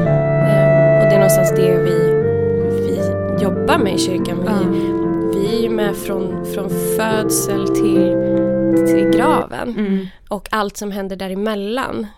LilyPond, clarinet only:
\new Staff \with { instrumentName = "Clarinet" } { \time 3/4 \key f \major \tempo 4 = 77 e''2 a'4 | bes'4 d''8. a'16 e'8. r16 | e'4 f'4 r8 a'8 | \key c \major g'4 c''4 b'4 | }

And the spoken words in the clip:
Eh, och det är någonstans det vi, vi jobbar med i kyrkan. Vi, Ja. vi är ju med från, från födsel till, till graven och allt som händer däremellan.